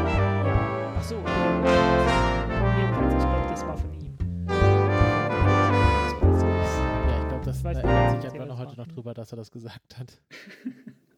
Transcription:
Already playing: E2 D3 G3 A#3 E4
0.00 G3 A#3 E4
0.05 D4 G4 A#4 E5
0.14 G2 G3 A#3 D4 G4
0.18 E4 D5
0.42 E3 G3 A3 C#4 E4 G4 C#5
0.54 A2 C#3 G3 A3
0.95 E2
1.22 A2 C3 F3 A3 C4 D4 F4
1.34 D2 F3 C4 D4 F4 C5
1.63 F3 A3 C4 D4 F4
1.67 C5
1.75 C2
2.03 C3 F3 A#3 C4 D4 A#4
2.15 A1
2.46 C3 F3 A3 C4 D4 A4
2.56 A#1 G3
2.61 A3 C4 G4
2.85 A2 C3 F3
2.90 A3 C4 D4 F4
2.97 C2 G2 A#2 F3 A#3 C4 D4 D#4 G4
3.01 A#3 C4 D#4 F4
3.38 D2
3.78 D#2
4.06 muted upright bass stroke
4.20 F2
4.47 B2 D3 G3 B3 D4 G4
4.61 G2 A3 B3 D4 F4 G4
4.86 F3 B3 D4 F4 G4 D5
5.00 A2
5.27 D3 F3 G3 B3 D4 F4 B4
5.41 G2 F3 B3 D4 F4 G4 D5
5.67 D3 F3 G3 B3 D4 F4 B4
5.83 D2
6.21 F2 A3 C4 D#4 F4 G4
6.25 C3 G3 C4 D#4 A4
6.62 D#2
6.76 C2
6.91 A1
7.03 D2
7.42 C2
7.83 A#1 A#2 F3 G3 A#3 C4 D4 F4 G4 D5 F5 A#5

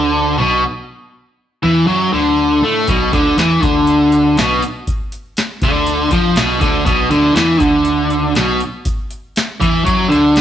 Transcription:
Already playing: D2 D3
0.38 B1 B2
1.63 E2 E3
1.87 F#2 F#3
2.13 D2 D3
2.61 A2 A3
2.88 B1 B2, kick, closed hi-hat
3.13 D2 D3, kick, closed hi-hat
3.37 E2 E3, snare, closed hi-hat
3.62 D2 D3, kick, closed hi-hat
3.87 closed hi-hat
4.12 closed hi-hat
4.36 B1 B2, snare, closed hi-hat
4.62 closed hi-hat
4.87 kick, closed hi-hat
5.12 closed hi-hat
5.37 snare, closed hi-hat
5.62 D2 D3, kick, closed hi-hat
5.87 closed hi-hat
6.11 F2 F3, kick, closed hi-hat
6.36 B1 B2, snare, closed hi-hat
6.61 D2 D3, kick, closed hi-hat
6.85 B1 B2, kick, closed hi-hat
7.11 D2 D3, closed hi-hat
7.35 E2 E3, snare, closed hi-hat
7.60 D2 D3, kick, closed hi-hat
7.85 closed hi-hat
8.10 closed hi-hat
8.35 B1 B2, snare, closed hi-hat
8.60 closed hi-hat
8.85 kick, closed hi-hat
9.11 closed hi-hat
9.36 snare, closed hi-hat
9.61 E2 E3, kick, closed hi-hat
9.85 F#2 F#3, kick, closed hi-hat
10.10 D2 D3, closed hi-hat
10.36 snare, closed hi-hat

